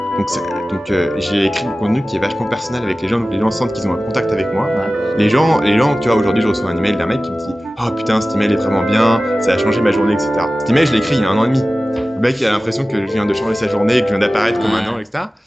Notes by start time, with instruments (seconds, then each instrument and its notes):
Already playing: bassoon G2, clarinet B4, flute B5
0.11 french horn B3, oboe E4
0.30 bassoon F2, clarinet D5, flute C6
0.41 flute B5
0.49 french horn D4, oboe F4, clarinet C5, flute A5
0.59 flute B5
0.69 french horn D4, oboe F4, clarinet D5
0.87 bassoon D2, clarinet B4, flute D5
1.06 french horn D4, oboe F4, clarinet A4
1.25 french horn D4, oboe F4, clarinet F5
1.45 bassoon E2, clarinet E5, flute G#5
1.64 french horn D4, oboe E4, clarinet D5, flute A5
1.75 flute G#5
1.84 french horn D4, oboe E4, clarinet B4, flute F5
1.95 flute G#5
2.03 bassoon A2, clarinet C5, flute A5
2.23 french horn C4, oboe E4
2.43 french horn C4, oboe E4
2.63 bassoon E2, oboe E4
2.82 french horn C4, oboe F4
3.02 french horn C4, oboe E4
3.21 bassoon A2, french horn C3, clarinet E4, flute C5, oboe E5
3.41 french horn E3, clarinet F4
3.60 french horn A3, clarinet G4
3.79 french horn C4, clarinet A4
3.98 french horn A3
4.18 french horn E3
4.37 bassoon G2, french horn B2, clarinet B4, flute E5
4.56 french horn E3
4.75 french horn G3
4.93 bassoon F2, french horn A2, oboe D5, flute D5
5.12 french horn D3
5.31 french horn F3, clarinet F4
5.50 bassoon D2, french horn A3, clarinet D4, oboe F5, flute F5
5.88 clarinet F4
6.08 french horn B3, clarinet G4, oboe F5
6.46 clarinet F4
6.66 bassoon E2, french horn B3, clarinet E4, flute G#4, oboe E5
7.45 clarinet C4
7.64 clarinet D4
7.84 bassoon A2, french horn C4, clarinet E4, oboe E5
8.04 french horn B3
8.23 french horn C4
8.42 french horn C4, clarinet A4, flute C5, oboe E5
8.62 clarinet B4
8.80 clarinet C5
8.99 bassoon G2, french horn B3, clarinet B4, flute E5
9.20 clarinet C5
9.28 clarinet B4
9.37 clarinet A4
9.46 clarinet B4
9.55 bassoon F2, french horn D4, clarinet G4, flute D5, oboe F5
9.74 clarinet F4
9.93 clarinet E4
10.12 bassoon D2, clarinet D4, french horn D4, oboe F5
10.70 bassoon E2, french horn D4, clarinet G#4, flute E5, oboe E5
11.09 clarinet B4
11.29 bassoon A2, french horn C4, clarinet A4, flute C5, oboe E5
12.49 bassoon A2, french horn E4, clarinet C5, flute E5
12.69 french horn F4, clarinet E5
12.88 french horn G4, clarinet A5
13.07 bassoon E2, french horn A4, oboe C5, clarinet C6
13.26 french horn G4, clarinet A5
13.46 french horn A4, clarinet E5
13.64 bassoon G2, clarinet B4, french horn B4, oboe E5
13.83 clarinet E5
14.02 clarinet G5
14.20 bassoon F2, french horn G4, clarinet D5, oboe D5, flute F5
14.39 french horn F4, clarinet F5
14.58 french horn E4, clarinet A5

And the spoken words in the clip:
Donc, donc euh, j'ai écrit du contenu qui est vachement personnel avec les gens, donc les gens sentent qu'ils ont un contact avec moi. Ouais. Les gens, les gens, tu vois, aujourd'hui, je reçois un email d'un mec qui me dit Oh putain, cet email est vraiment bien, ça a changé ma journée, etc. Cet email, je l'ai écrit il y a un an et demi. Le mec, il a l'impression que je viens de changer sa journée, que je viens d'apparaître comme Ouais. un an, etc.